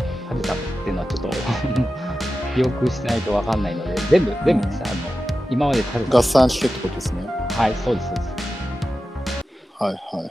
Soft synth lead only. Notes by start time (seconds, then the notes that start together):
0.00 C5
0.33 A#4
0.77 C5
1.32 C5
1.54 D#5
2.43 F5
2.64 C#5
3.53 C5
3.86 D#5
4.30 F5
5.07 D#5
7.28 F5
7.39 F5
7.50 D#5
7.72 F5
8.27 D#5
8.38 F5
8.82 C#5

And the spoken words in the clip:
立てたかっていうのはちょっと記憶してないと分かんないので、全部、全部です、あの、今まで立てた。合算してってことですね。はい、そうです、そうです。はいはいはい。